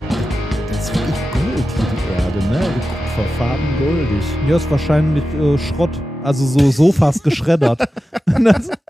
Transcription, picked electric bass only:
0.10 0.23 G#1 medium
0.31 0.44 G#1 medium
0.51 0.65 G#1 medium
0.71 0.84 G#1 medium
0.92 1.06 G#1 medium
1.12 1.26 F1 medium
1.35 1.48 D#1 medium
1.54 1.68 D#1 medium
1.76 1.90 D#1 medium
1.98 2.11 D#1 medium
2.18 2.32 D#1 medium
2.38 2.52 D#1 medium
2.61 2.74 A#1 medium
2.80 2.94 D#1 medium
3.00 6.00 D#1 medium

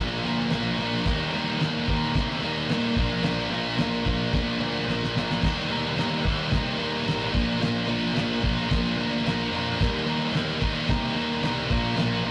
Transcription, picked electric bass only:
0.00 0.20 A#1 loud
0.24 0.48 D2 loud
0.51 0.76 A#1 loud
0.78 1.02 A#1 loud
1.05 1.30 D#2 loud
1.33 1.57 D#2 medium
1.60 1.85 D#2 loud
1.88 2.12 D#2 medium
2.15 2.40 C3 medium
2.42 2.67 D#2 loud
2.69 2.94 A#2 loud
2.96 3.21 A#1 loud
3.24 3.49 A#1 loud
3.50 3.75 A#1 medium
3.77 4.03 A#1 loud
4.05 4.31 A#1 medium
4.33 4.58 A#1 medium
4.59 4.85 D2 medium
4.86 5.12 A#1 loud
5.15 5.40 A#1 medium
5.43 5.68 D#2 loud
5.68 5.94 D#2 medium
5.96 6.22 D#2 medium
6.24 6.49 D#2 medium
6.51 6.76 C3 loud
6.77 7.03 D#2 loud
7.04 7.30 A1 loud
7.34 7.58 A#1 medium
7.59 7.85 A#1 loud
7.85 8.12 A#1 medium
8.14 8.40 A#1 loud
8.43 8.68 A#1 medium
8.71 8.95 A#1 loud
8.96 9.22 D2 medium
9.23 9.49 A#1 loud
9.51 9.76 F2 loud
9.80 10.05 D#2 loud
10.05 10.31 D#2 loud
10.32 10.58 D#2 medium
10.61 10.86 D#2 medium
10.88 11.13 C3 loud
11.15 11.40 D#2 medium
11.42 11.67 C2 loud
11.70 11.95 A#1 medium
11.97 12.22 A#1 loud
12.24 12.31 A#1 medium

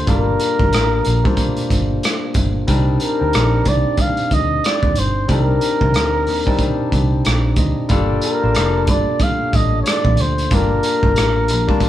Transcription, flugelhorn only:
0.09 2.00 A#4 medium
3.03 3.70 A#4 medium
3.68 4.02 D5 medium
4.01 4.35 F5 medium
4.34 4.67 D#5 medium
4.66 5.00 D5 medium
4.99 5.30 C5 medium
5.31 7.22 A#4 medium
8.25 8.92 A#4 medium
8.90 9.25 D5 medium
9.23 9.57 F5 loud
9.55 9.81 D#5 medium
9.82 9.90 C#5 medium
9.89 10.22 D5 medium
10.21 10.56 C5 medium
10.55 11.88 A#4 medium

